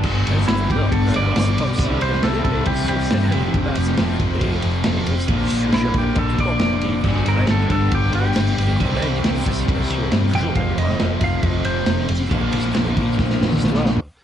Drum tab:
CC |x---------------|----------------|----------------|----------------|
RD |--x-x-x-x-x-x-x-|x-x-x-x-x-x-x-x-|x-x-x-x-x-x-x-x-|x-x-x-x-x-x-x-x-|
SD |---oo-------o---|---oo-------o---|---oo-------o---|----o-------o---|
T2 |----------------|----------------|----------------|----------------|
FT |----------------|----------------|----------------|----------------|
BD |o-----o-o-------|o-----o-o-------|o-----o-o-------|o-----o-o-o-----|

CC |x---------------|----------------|----------------|----------------|
RD |--x-x-x-x-x-x-x-|x-x-x-x-x-x-x-x-|x-x-x-x-x-x-x-x-|x-x-x-x---------|
SD |----o-------o---|----o-------o---|---oo-------o---|---oo---ooo-ooo-|
T2 |----------------|----------------|----------------|-----------o----|
FT |----------------|----------------|----------------|---------------o|
BD |o-----o-o-------|o-----o-o-------|o-----o-o-------|o-----o-o-------|